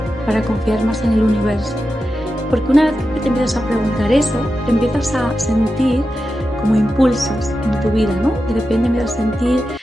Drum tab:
HH |x-xxx-xxx-xxx-xx|x-xxx-xxx-xxx-xx|x-xxx-xxx-xxx-xx|x-xxx-xxx-xxx-xx|
BD |o---o---o---o---|o---o---o---o---|o---o---o---o---|o---o---o---o---|

HH |x-xxx-xxx-xxx-xx|
BD |o---o---o---o---|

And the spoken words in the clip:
para confiar más en el universo? Porque una vez que te empiezas a preguntar eso, empiezas a sentir como impulsos en tu vida, ¿no? De repente me a sentir